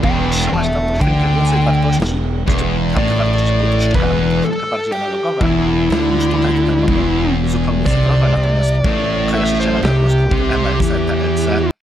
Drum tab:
CC |x-x-x-x-|x-x-x-x-|x-x-x-x-|
SD |----o---|----o---|----o---|
BD |o-o--oo-|o--o--o-|o-o--oo-|